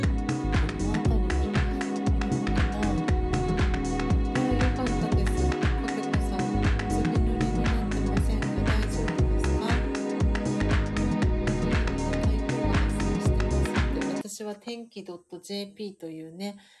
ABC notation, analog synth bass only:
X:1
M:4/4
L:1/16
Q:"Swing 16ths" 1/4=118
K:G#m
V:1 name="Analog synth bass" clef=bass
z3 G,,,3 F,,, z G,,,2 C,, z4 z | z3 G,,,3 F,,, z D,,,8 | z3 G,,,3 F,,, z G,,,2 C,, z4 z | z3 G,,,3 F,,, z D,,,2 G,,,6- |
G,,,2 z G,,,3 F,,, z G,,,2 C,, z4 z | z3 G,,,3 F,,, z D,,,8 | z3 G,,,3 F,,, z G,,,2 C,, z4 z |]